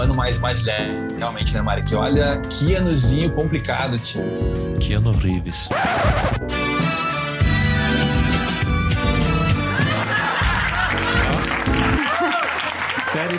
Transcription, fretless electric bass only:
0.04 F1
1.41 G1
2.14 A1
2.67 B1
3.04 F#1
4.41 E1
5.15 F#1
6.04 B1
7.41 D2
8.14 A1
8.67 B1
9.04 G1
10.41 E1
10.54 F#1
11.14 G#1
11.67 A#1

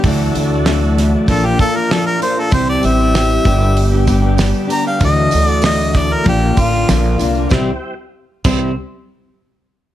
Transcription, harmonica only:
1.29 A4
1.46 G4
1.60 A4
1.76 A#4
1.92 A4
2.06 A#4
2.23 C5
2.39 A4
2.54 C5
2.69 D5
2.85 E5
4.72 A#5
4.88 F5
5.05 D#5
5.47 D5
5.65 D#5
5.97 D5
6.13 A#4
6.29 G4
6.60 F4

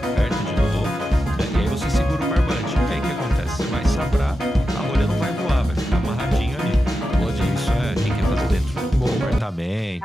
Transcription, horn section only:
0.17 F4 G#4 B4
0.30 F4 G#4 B4
0.56 F4 G#4 C#5
0.84 F4 G#4 B4
0.98 F4 G#4 B4
1.25 D#4 F4 G#4
1.93 F4 G#4 C#5
2.36 F4 G#4 B4
2.48 F4 G#4 B4
2.75 D#4 F4 G#4
3.02 F4 G#4 B4
3.18 D#4 F4 G#4
3.46 D#4 F4 G#4

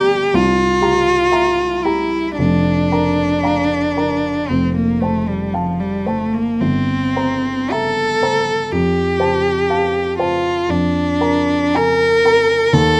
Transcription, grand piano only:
Already playing: G1 G4 D5 A#5
0.34 C2
0.81 G4 A#5
1.32 E5 A#5
1.85 G4 A#5
2.39 F1
2.92 A#4 A#5
3.43 F5 A#5
3.97 A#4 A#5
4.50 F1
5.02 C5 A5
5.54 F5 A5
6.06 C5 A5
6.61 G1
7.16 C5 A#5
7.71 E5 A#5
8.23 C5 A#5
8.72 F2
9.20 C5 A5
9.70 F5 A5
10.19 C5 A5
10.68 F2
11.21 A#4 A#5
11.75 G#5 A#5
12.25 A#4 A#5
12.73 D#2

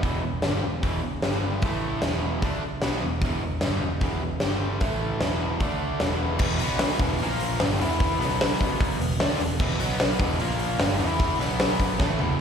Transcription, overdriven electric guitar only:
0.04 E2 B2 E3
0.23 E2 B2
0.43 G2 D3 G3
0.63 E2 B2
0.83 E2 B2 E3
1.03 E2 B2
1.23 G2 D3 G3
1.64 A2 E3 A3
2.04 E2 B2 E3
2.44 D3 A3 D4
2.64 muted overdriven electric guitar stroke
2.83 B2 F#3 B3
3.05 E2 B2
3.24 E2 B2 E3
3.44 E2 B2
3.63 G2 D3 G3
3.83 E2 B2
4.02 E2 B2 E3
4.23 E2 B2
4.42 G2 D3 G3
4.81 A2 E3 A3
5.22 E2 B2 E3
5.62 D3 A3 D4
6.02 E2 B2 E3
6.41 E2 B2 E3
6.62 B2 F#3 B3
7.01 E2 B2 E3
7.22 A#2 F3 A#3
7.60 G2 D3 G3
7.81 E3 B3 E4
8.20 B2 F#3 B3
9.01 E2 B2
9.20 D3 A3 D4
9.41 E2 B2
9.60 E2 B2 E3
9.79 B2 F#3 B3
10.21 E2 B2 E3
10.40 A#2 F3 A#3
10.79 G2 D3 G3
10.99 E3 B3 E4
11.40 B2 F#3 B3
12.00 A2 E3 A3
12.19 E2 B2 E3

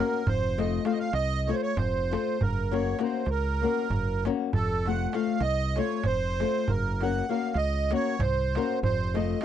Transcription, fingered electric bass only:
0.26 F1
1.13 C2
1.77 F1
2.41 F#1
3.26 C#2
3.90 F#1
4.54 F1
5.40 C2
6.05 F1
6.69 F#1
7.55 C#2
8.19 C2
8.83 F1

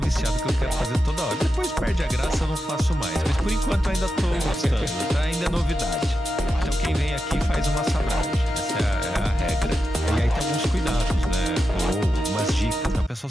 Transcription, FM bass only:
0.03 D#1
0.16 F1
1.77 D#1
3.39 D#1
3.72 D#1
3.85 F1
5.46 D#1
6.62 F1
6.85 D#2
7.31 D#1
7.41 D#1
7.54 F1
9.15 D#1
9.62 F#1
10.87 D#1
11.10 D#1
11.23 F1
12.85 D#1

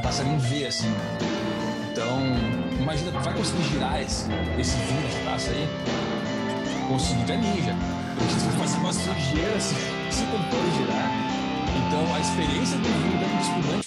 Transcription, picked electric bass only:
0.04 A#1
0.80 A1
1.40 A#1
2.17 G1
2.36 F1
3.13 F1
3.72 F1
4.11 F1
4.69 C2
5.85 C2
6.25 A2
6.64 C2
7.02 F2
8.19 F2
8.57 D3
8.96 F2
9.36 C2
10.52 C2
10.91 A2
11.29 C2
11.68 F2
12.83 F2
13.22 D3
13.61 C2

